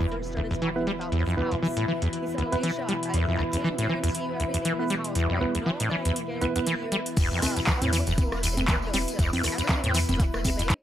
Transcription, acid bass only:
0.00 0.06 E2 loud
0.37 0.41 D2 medium
0.51 0.54 E2 medium
0.62 0.70 E3 medium
0.87 0.92 G3 medium
1.12 1.24 E2 loud
1.27 1.35 F2 medium
1.38 1.42 D2 medium
1.52 1.55 E2 medium
1.63 1.67 E3 loud
1.77 1.86 A2 medium
1.88 1.93 E3 medium
2.02 2.08 E2 loud
2.38 2.43 D2 medium
2.52 2.56 E2 medium
2.63 2.71 E3 medium
2.89 2.93 G3 medium
3.14 3.26 E2 loud
3.28 3.37 F2 medium
3.39 3.44 D2 medium
3.53 3.57 E2 medium
3.64 3.69 E3 loud
3.78 3.87 A2 medium
3.89 3.94 E3 medium
4.04 4.10 E2 loud
4.40 4.45 D2 medium
4.54 4.58 E2 medium
4.65 4.73 E3 medium
4.90 4.95 G3 medium
5.16 5.27 E2 loud
5.30 5.39 F2 medium
5.41 5.45 D2 medium
5.55 5.59 E2 medium
5.66 5.71 E3 loud
5.80 5.89 A2 medium
5.91 5.96 E3 medium
6.06 6.11 E2 loud
6.42 6.46 D2 medium
6.56 6.59 E2 medium
6.67 6.75 E3 medium
6.92 6.97 G3 medium
7.17 7.29 E2 loud
7.31 7.40 F2 medium
7.42 7.47 D2 medium
7.57 7.60 E2 medium
7.67 7.72 E3 loud
7.82 7.91 A2 medium
7.93 7.97 E3 medium
8.07 8.13 E2 loud
8.43 8.48 D2 medium
8.57 8.61 E2 medium
8.68 8.76 E3 medium
8.94 8.98 G3 medium
9.19 9.31 E2 loud
9.33 9.42 F2 medium
9.44 9.49 D2 medium
9.58 9.62 E2 medium
9.69 9.74 E3 loud
9.84 9.93 A2 medium
9.94 9.99 E3 medium
10.09 10.15 E2 loud
10.45 10.50 D2 medium
10.59 10.63 E2 medium
10.70 10.74 E3 medium

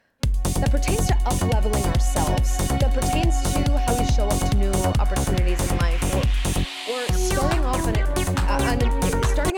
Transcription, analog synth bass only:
0.45 0.52 F#1 medium
0.56 0.63 F#1 medium
0.88 0.95 F#1 medium
0.98 1.06 F#1 medium
1.31 1.38 F#1 medium
1.41 1.49 F#2 medium
1.73 1.81 C#2 loud
1.84 1.92 F#1 medium
2.16 2.24 F#1 medium
2.27 2.34 F#1 medium
2.59 2.67 F#1 loud
2.70 2.77 C#2 medium
3.02 3.09 F#1 medium
3.13 3.20 F#1 medium
3.45 3.52 F#1 medium
3.56 3.63 F#1 medium
3.88 3.95 F#1 medium
3.98 4.06 F#1 medium
4.31 4.38 F#1 medium
4.41 4.49 F#1 medium
4.73 4.81 F#1 medium
4.84 4.92 F#2 medium
5.16 5.24 C#2 loud
5.27 5.34 F#1 medium
5.59 5.67 F#1 loud
5.70 5.77 F#1 medium
6.02 6.09 F#1 loud
6.13 6.20 C#2 medium
6.45 6.52 F#1 medium
6.56 6.63 F#1 medium
7.31 7.38 F#1 loud
7.41 7.49 F#1 medium
7.73 7.81 F#1 loud
7.84 7.92 F#1 medium
8.16 8.24 F#1 medium
8.27 8.34 F#2 medium
8.59 8.67 C#2 medium
8.70 8.77 F#1 medium
9.02 9.09 F#1 medium
9.13 9.20 F#1 medium
9.45 9.50 F#1 medium

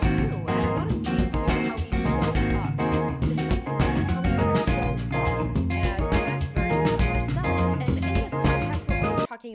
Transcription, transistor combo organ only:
0.48 0.77 A#3 medium
0.48 0.77 D#4 medium
0.48 0.77 G#4 medium
0.48 0.77 C5 medium
1.33 1.58 A#3 medium
1.33 1.58 D#4 medium
1.33 1.59 G#4 medium
1.33 1.58 C5 medium
2.05 2.30 A#3 medium
2.05 2.30 D#4 medium
2.05 2.31 G#4 medium
2.05 2.30 C5 medium
2.78 3.08 A#3 medium
2.78 3.08 D#4 medium
2.78 3.08 G#4 medium
2.78 3.08 C5 loud
3.66 3.91 A#3 medium
3.66 3.91 D#4 medium
3.66 3.90 G#4 medium
3.66 3.90 C5 medium
3.80 4.07 G#5 medium
4.09 4.23 F#5 medium
4.25 4.37 F5 medium
4.38 4.63 A#3 medium
4.38 4.63 D#4 medium
4.38 4.63 G#4 medium
4.38 4.63 A#4 medium
4.38 4.65 D#5 medium
5.13 5.42 A#3 medium
5.13 5.42 D#4 medium
5.13 5.42 G#4 medium
5.13 5.42 C5 medium
6.00 6.24 A#3 medium
6.00 6.24 D#4 medium
6.00 6.24 G#4 medium
6.00 6.24 C#5 medium
6.70 6.95 A#3 medium
6.70 6.95 D#4 medium
6.70 6.95 G#4 medium
6.70 6.95 A#4 medium
7.43 7.73 A#3 medium
7.43 7.73 D#4 medium
7.43 7.73 G#4 medium
7.43 7.73 C5 medium
8.32 8.56 A#3 medium
8.32 8.56 D#4 medium
8.32 8.56 G#4 medium
8.32 8.56 C5 medium
9.03 9.25 A#3 medium
9.03 9.25 D#4 medium
9.03 9.25 G#4 medium
9.03 9.25 D#5 medium

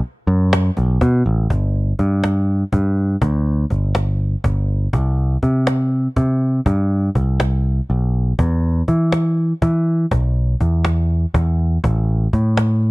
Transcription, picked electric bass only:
0.27 0.69 F#2 medium
0.77 0.98 B1 medium
1.01 1.22 B2 medium
1.26 1.47 A1 medium
1.50 1.92 G1 medium
1.99 2.63 G2 medium
2.73 3.15 G2 medium
3.22 3.64 D2 medium
3.71 4.35 G1 medium
4.44 4.87 G1 medium
4.93 5.36 C2 medium
5.43 6.07 C3 medium
6.17 6.59 C3 medium
6.66 7.09 G2 medium
7.15 7.79 C2 medium
7.90 8.32 B1 medium
8.39 8.81 E2 medium
8.88 9.52 E3 medium
9.62 10.05 E3 medium
10.12 10.54 B1 medium
10.61 11.25 E2 medium
11.34 11.77 E2 medium
11.84 12.27 A1 medium
12.33 12.91 A2 medium

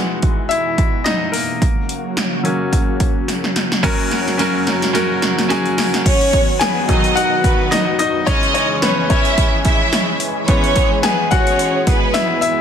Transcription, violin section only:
6.06 6.58 C#4 loud
6.06 6.58 C#5 loud
6.61 6.83 B3 medium
6.61 6.83 B4 loud
6.88 7.41 D#4 medium
6.88 7.41 D#5 loud
7.44 7.96 B3 medium
7.44 7.96 B4 medium
8.27 8.79 D#4 loud
8.27 8.79 D#5 loud
8.83 9.05 C#4 medium
8.83 9.05 C#5 loud
9.10 9.62 E4 medium
9.10 9.62 E5 loud
9.65 10.17 E4 medium
9.65 10.18 E5 loud
10.48 11.00 C#4 loud
10.48 11.00 C#5 loud
11.04 11.26 B3 medium
11.04 11.26 B4 loud
11.32 11.84 C#4 medium
11.32 11.84 C#5 loud
11.88 12.39 B3 medium
11.88 12.39 B4 loud

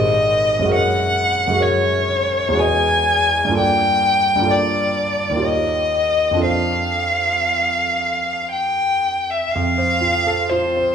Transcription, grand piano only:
0.00 0.64 G#1 soft
0.00 0.61 G#3 soft
0.00 0.67 G4 soft
0.00 0.67 A#4 soft
0.00 0.70 C5 soft
0.59 1.46 F#2 soft
0.59 1.49 G#3 soft
0.65 1.52 F#4 soft
0.65 1.55 A#4 soft
0.72 1.58 C#5 soft
1.48 2.51 F#2 soft
1.48 2.50 G#3 soft
1.53 2.53 F#4 soft
1.53 2.56 A#4 soft
1.60 2.57 C#5 soft
2.48 3.48 E2 soft
2.48 3.50 G#3 soft
2.54 3.51 F#4 soft
2.54 3.53 B4 soft
2.61 3.54 D#5 soft
3.45 4.34 G2 soft
3.45 4.37 A#3 soft
3.51 4.40 F4 soft
3.51 4.43 A4 soft
3.57 4.46 D5 soft
4.36 5.34 G2 soft
4.36 5.31 A#3 soft
4.42 5.34 F4 soft
4.42 5.39 A4 soft
4.48 5.40 D5 soft
5.29 6.35 D#2 soft
5.29 6.36 A#3 soft
5.36 6.35 F4 soft
5.36 6.39 G4 soft
5.42 6.41 C#5 soft
6.31 9.43 F2 soft
6.31 9.44 D4 soft
6.37 9.46 F4 soft
6.37 9.47 A4 soft
6.43 9.49 C5 soft
9.55 10.94 F2 soft
9.78 10.17 C5 soft
10.01 10.40 F4 soft
10.27 10.65 A4 soft
10.51 10.89 F4 soft
10.76 10.94 C5 soft

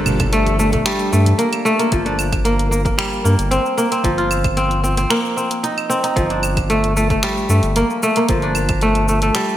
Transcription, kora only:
0.00 1.91 F3 medium
0.00 0.84 G3 medium
0.00 0.39 A#3 medium
0.00 1.61 D4 medium
0.33 0.59 A3 loud
0.59 0.73 A3 medium
0.73 1.12 A3 medium
0.86 1.97 G3 medium
1.12 1.44 A3 medium
1.38 1.71 A#3 medium
1.65 1.85 A3 loud
1.79 2.44 A#3 medium
1.92 4.03 F3 medium
2.06 3.74 D4 medium
2.45 2.71 A#3 loud
2.71 2.84 A#3 medium
2.85 3.24 A#3 medium
2.98 4.09 G3 medium
3.24 3.77 A#3 medium
3.51 3.91 C4 medium
3.77 5.10 A#3 medium
3.92 4.56 C4 medium
4.04 6.15 F3 medium
4.18 5.69 F4 medium
4.57 4.83 C4 loud
4.83 4.97 C4 medium
4.97 5.36 C4 medium
5.10 6.76 A#3 medium
5.37 5.89 C4 medium
5.63 6.03 D#4 medium
5.90 7.70 C4 medium
6.04 6.36 D#4 medium
6.16 8.28 F3 medium
6.30 7.98 D4 medium
6.70 6.96 A3 loud
6.97 7.10 A3 medium
7.10 7.49 A3 medium
7.23 9.34 G3 medium
7.50 7.82 A3 medium
7.76 8.09 A#3 medium
8.03 8.23 A3 loud
8.17 8.88 A#3 medium
8.29 9.56 F3 medium
8.43 9.56 D4 medium
8.82 9.08 A3 loud
9.09 9.22 A3 medium
9.22 9.56 A3 medium
9.35 9.56 G3 medium

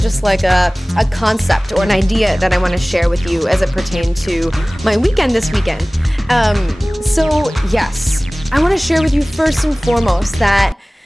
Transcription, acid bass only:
0.00 0.11 F3 loud
0.13 0.20 C3 loud
0.25 0.36 F3 medium
0.38 0.42 F2 loud
0.50 0.65 F2 loud
0.64 0.70 F#2 medium
0.75 0.86 F1 medium
0.89 0.99 F3 loud
1.01 1.08 C3 loud
1.14 1.24 F3 medium
1.26 1.30 F2 loud
1.39 1.53 F2 loud
1.51 1.59 F#2 medium
1.65 1.74 F1 medium
1.76 1.87 F3 loud
1.90 1.96 C3 loud
2.02 2.13 F3 medium
2.15 2.19 F2 loud
2.27 2.42 F2 loud
2.40 2.47 F#2 medium
2.52 2.63 F1 medium
2.65 2.75 F3 loud
2.77 2.85 C3 loud
2.91 3.00 F3 medium
3.02 3.07 F2 loud
3.16 3.29 F2 loud
3.28 3.39 D#2 loud
3.41 3.48 F2 medium
3.53 3.60 F3 medium
3.66 3.73 C3 medium
3.78 3.85 F2 medium
3.91 4.01 F3 loud
4.03 4.08 D#2 loud
4.17 4.30 D#2 loud
4.28 4.36 F2 medium
4.42 4.52 D#1 medium
4.54 4.65 D#3 loud
4.67 4.77 F2 loud
4.79 4.90 D#3 medium
4.92 4.96 D#2 loud
5.04 5.19 D#2 loud
5.17 5.24 F2 medium
5.29 5.40 D#1 medium
5.43 5.52 D#3 loud
5.54 5.65 F2 loud
5.68 5.78 D#3 medium
5.80 5.84 D#2 loud
5.93 6.06 D#2 loud
6.05 6.12 F2 medium
6.18 6.28 D#1 medium
6.30 6.41 D#3 loud
6.43 6.53 F2 loud
6.55 6.66 D#3 medium
6.69 6.73 D#2 loud
6.80 6.95 D#2 loud
6.94 7.00 F2 medium
7.06 7.17 D#1 medium
7.19 7.29 D#3 loud
7.31 7.42 F2 loud
7.44 7.54 D#3 medium
7.56 7.61 D#2 loud
7.70 7.83 D#2 loud
7.81 7.89 F2 medium
7.95 8.05 D#1 medium
8.07 8.18 D#3 loud
8.20 8.30 F2 loud
8.32 8.43 D#3 medium
8.45 8.49 D#2 loud
8.57 8.72 D#2 loud
8.70 8.77 F2 medium
8.82 8.93 D#1 medium
8.96 9.05 D#3 loud
9.07 9.18 F2 loud
9.21 9.31 D#3 medium
9.33 9.37 D#2 loud
9.46 9.59 D#2 loud
9.58 9.65 F2 medium
9.71 9.81 D#1 medium
9.83 9.94 D#3 loud
9.96 10.06 F2 loud
10.08 10.19 D#3 medium
10.21 10.25 D#2 loud
10.33 10.48 D#2 loud
10.47 10.53 F2 medium
10.59 10.70 D#1 medium

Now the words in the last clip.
just like a, a concept or an idea that I want to share with you as it pertained to my weekend this weekend. Um, so, yes, I want to share with you first and foremost that